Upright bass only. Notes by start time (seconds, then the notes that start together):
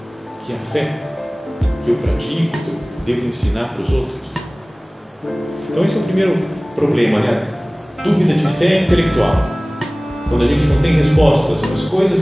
1.62 D2
2.81 muted upright bass stroke
2.98 E2
3.89 C2
8.89 A1
10.09 muted upright bass stroke
10.26 C2
11.16 A1